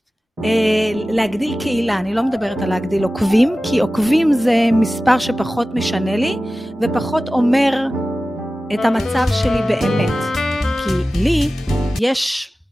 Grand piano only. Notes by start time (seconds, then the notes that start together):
0.37 F2 F3 G3 D4
0.42 A4
0.92 G3 A3 E4 A4
1.47 F2 F3 G3 D4 A4
2.15 A5
2.22 G5
2.29 F5
2.34 E5
2.43 D5
2.48 C5
2.55 F2 F3 G3 D4 A4
2.97 F3 C4 G4
3.22 A5
3.30 G5
3.37 F5
3.44 E5
3.50 D5
3.57 C5
3.63 F2 F3 G3 D4 A4
4.06 G3 A3 E4 A4
4.30 C5
4.44 D5
4.58 E5
4.70 F2 F3 G3 D4 A4
5.23 F3 C4 G4
5.76 F2 F3 G3 D4
5.81 A4
6.21 G3 A3 E4 A4
6.84 F2 F3 G3 D4 A4
7.37 G3 A3 E4 A4
7.90 F2 F3 G3 D4
7.95 A4
8.36 F3 C4 G4
9.81 D#3 G#3 C#4 F#4 A#4
9.97 D3 G3 C4 F4 A4
11.69 D3 G3 C4 F4 A4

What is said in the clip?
אה, להגדיל קהילה, אני לא מדברת על להגדיל עוקבים, כי עוקבים זה מספר שפחות משנה לי ופחות אומר את המצב שלי באמת. כי לי יש